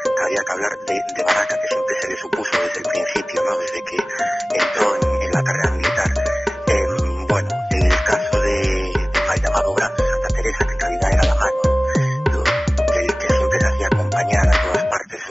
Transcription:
<<
  \new Staff \with { instrumentName = "Grand piano" } { \time 4/4 \key c \minor \tempo 4 = 145 c''2 f''8. ees''8. ees''8 | c''2 d''8. ees''16 d''4 | c''2 f''8. ees''16 d''8 c''8 | c''2 d''8. ees''16 d''4 |
c''2 f''8. ees''8. ees''8 | c''2 d''8. ees''16 d''4 | c''2 f''8. ees''16 d''8 c''8 | c''2 d''8. ees''16 d''4 |
c''2 f''8. ees''8. ees''8 | }
  \new Staff \with { instrumentName = "808-style bass" } { \clef bass \time 4/4 \key c \minor r1 | r1 | r1 | c,8 d,16 c8 ees16 c,8 c16 c,16 c,4. |
c,8 c16 c,8. g,8 c16 g,16 c,4 g16 c,16 | g,,8 g,16 g,,8 f,,16 g,,8. g,16 g,,8. bes,8. | f,,8 g,,16 f,,8 ees,,16 f,,4 f,,8 r4 | c,8 d,16 c8 ees16 c,8 c16 c,16 c,4. |
c,8 c16 c,8. g,8 c16 g,16 c,4 g16 c,16 | }
  \new DrumStaff \with { instrumentName = "Drums" } \drummode { \time 4/4 hh8. hh16 r4 hh8 hh16 hh16 <hc hh>8 hh8 | hh8. hh16 r8 ss8 <hc hh>8 hh16 hh16 hh8 <hh ss>8 | hh8. hh16 r8 ss8 hh8 hh16 hh16 <hc hh>8 <hc hh ss>8 | hh8. hh16 r8 ss8 <hc hh>8 hh16 hh16 hh8 <hh ss>8 |
hh8. hh16 r8 ss8 hh8 hh16 <hh bd>16 <hc hh>8 <hh ss>8 | hh8. hh16 r8 ss8 <hc hh>8 hh16 hh16 hh8 <hh ss>8 | hh8. hh16 r8 ss8 hh8 hh16 <hh bd>16 <hh bd sn>4 | hh8. hh16 r8 ss8 <hc hh>8 hh16 hh16 hh8 <hh ss>8 |
hh8. hh16 r8 ss8 hh8 hh16 <hh bd>16 <hc hh>8 <hh ss>8 | }
>>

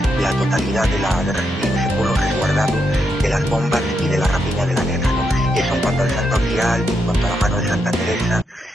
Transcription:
<<
  \new Staff \with { instrumentName = "Lead electric guitar" } { \time 4/4 \key g \minor \tempo 4 = 114 c''16 g'16 g'16 d'16 e'4 r4 d''16 g''16 c''16 d''16 | g''16 c''16 d''16 g''16 c''8 bes'2~ bes'8 | r4. c'''16 g''16 c'''16 g''16 f''16 d''16 f''16 d''16 cis''16 c''16 | bes'4 r2. | }
  \new Staff \with { instrumentName = "Analog synth pad" } { \time 4/4 \key g \minor r1 | <g d' a''>1 | <f c' g'>1 | <bes f' c''>1 | }
  \new Staff \with { instrumentName = "Distorted electric guitar" } { \clef bass \time 4/4 \key g \minor <c g c'>8 <c g>8 <c g>8 <c g c'>8 <c g>8 <c g c'>8 <c g>8 <c g>8 | <g, d g>8 <g, d>8 <g, d>8 <g, d g>8 <g, d>8 <g, d>8 <g, d g>8 <g, d>8 | <f, c f>8 <f, c>8 <f, c>8 <f, c f>8 <f, c>8 <f, c f>8 <f, c>8 <f, c>8 | <bes, f bes>8 <bes, f>8 <bes, f>8 <bes, f bes>8 <bes, f>8 <bes, f>8 <bes, f bes>8 <bes, f>8 | }
  \new Staff \with { instrumentName = "Overdriven electric guitar" } { \clef bass \time 4/4 \key g \minor <c g c'>8 <c g>8 <c g>8 <c g c'>8 <c g>8 <c g c'>8 <c g>8 <c g>8 | <g, d g>8 <g, d>8 <g, d>8 <g, d g>8 <g, d>8 <g, d>8 <g, d g>8 <g, d>8 | <f, c f>8 <f, c>8 <f, c>8 <f, c f>8 <f, c>8 <f, c f>8 <f, c>8 <f, c>8 | <bes, f bes>8 <bes, f>8 <bes, f>8 <bes, f bes>8 <bes, f>8 <bes, f>8 <bes, f bes>8 <bes, f>8 | }
  \new Staff \with { instrumentName = "Picked electric bass" } { \clef bass \time 4/4 \key g \minor c,4 c,8 g,8 g,,8 f,8 c,8 fis,,8 | g,,8 g,,8 g,,4 f,,4 d,8 f,8 | f,,4 f,,8 c,8 c,8 bes,,8 f,,8 c,8 | bes,,8 bes,,8 bes,,4 g,,4 f,8 bes,,8 | }
  \new DrumStaff \with { instrumentName = "Drums" } \drummode { \time 4/4 <bd cymr>16 sn16 cymr8 <cymr sn>8 <bd cymr>8 <bd cymr>8 cymr8 <cymr sn>8 cymr8 | <cymc bd>16 sn16 cymr8 <cymr sn>8 <bd cymr>16 sn16 <bd cymr>8 cymr8 <cymr sn>8 cymr8 | <bd cymr>16 sn16 cymr8 <cymr sn>8 <bd cymr>8 <bd cymr>8 cymr8 <cymr sn>8 cymr8 | <bd cymr>16 sn16 cymr8 <cymr sn>8 <bd cymr>16 sn16 <bd cymr>8 cymr8 <cymr sn>8 cymr8 | }
>>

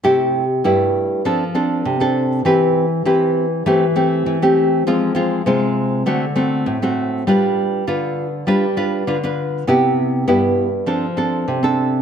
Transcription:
\new Staff \with { instrumentName = "Nylon-string guitar" } { \time 4/4 \key c \major \tempo 4 = 100 << { <a e' g'>8. r16 <a e' g'>4 <c' d' a'>16 r16 <c' d' a'>8. <c' d' a'>8. | <c' g' b'>8. r16 <c' g' b'>8. r16 <a c' g'>16 r16 <a c' g'>8. <a c' g'>8. | <aes c' f'>8 <aes c' f'>8 <aes c' f'>4 <a c' fis'>16 r16 <a c' fis'>8. <a c' fis'>8. | <d' f' b'>4 <d' f' b'>8. r16 <d' f' b'>16 r16 <d' f' b'>8 <d' f' b'>16 <d' f' b'>8. |
<b e' g'>4 <b e' g'>8. r16 <c' d' a'>16 r16 <c' d' a'>8. <c' d' a'>8. | } \\ { c4 g,4 f4 c4 | e4 e4 e4 e4 | f4 c4 d4 a,4 | g4 d4 g4 d4 |
c4 g,4 f4 c4 | } >> }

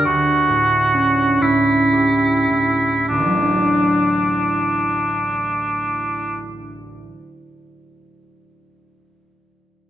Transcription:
<<
  \new Staff \with { instrumentName = "Oboe" } { \time 6/8 \key d \major \tempo 4. = 35 fis'4. e'4. | d'2.~ | d'2. | }
  \new Staff \with { instrumentName = "Harp" } { \clef bass \time 6/8 \key d \major <d, g'>8 a,8 cis'8 a,8 g'8 a,8 | <d,, a,, fis a d' fis'>2.~ | <d,, a,, fis a d' fis'>2. | }
>>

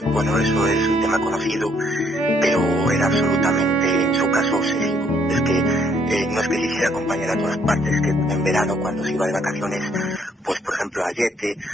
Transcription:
<<
  \new Staff \with { instrumentName = "Felt piano" } { \time 3/4 \key e \mixolydian \tempo 4 = 71 \tuplet 3/2 { <d, a>8 a,8 a8 e'8 fis'8 e'8 fis'8 e'8 a8 } | \tuplet 3/2 { e,8 b,8 gis8 e'8 b'8 e'8 b'8 e'8 gis8 } | \tuplet 3/2 { e,8 b,8 gis8 e'8 b'8 e'8 b'8 e'8 gis8 } | \tuplet 3/2 { d,8 d8 fis8 fis'8 b'8 fis'8 b'8 fis'8 fis8 } | }
  \new Staff \with { instrumentName = "Cello" } { \time 3/4 \key e \mixolydian e'2 r8 d'8 | cis'2. | cis'4 b4 e4 | fis4. a8 gis4 | }
>>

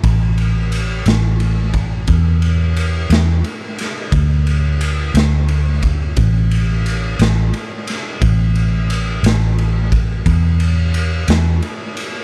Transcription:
<<
  \new Staff \with { instrumentName = "Fingered electric bass" } { \clef bass \time 12/8 \key d \dorian \tempo 4. = 59 a,,4. a,,4. e,4. e,8 r4 | d,4. d,4. a,,4. a,,8 r4 | a,,4. a,,4. e,4. e,8 r4 | }
  \new DrumStaff \with { instrumentName = "Drums" } \drummode { \time 12/8 <bd cymr>8 cymr8 cymr8 <cymr sn>8 cymr8 <bd cymr>8 <bd cymr>8 cymr8 cymr8 <cymr sn>8 cymr8 <cymr sn>8 | <bd cymr>8 cymr8 cymr8 <cymr sn>8 cymr8 <bd cymr>8 <bd cymr>8 cymr8 cymr8 <cymr sn>8 cymr8 <cymr sn>8 | <bd cymr>8 cymr8 cymr8 <cymr sn>8 cymr8 <bd cymr>8 <bd cymr>8 cymr8 cymr8 <cymr sn>8 cymr8 cymr8 | }
>>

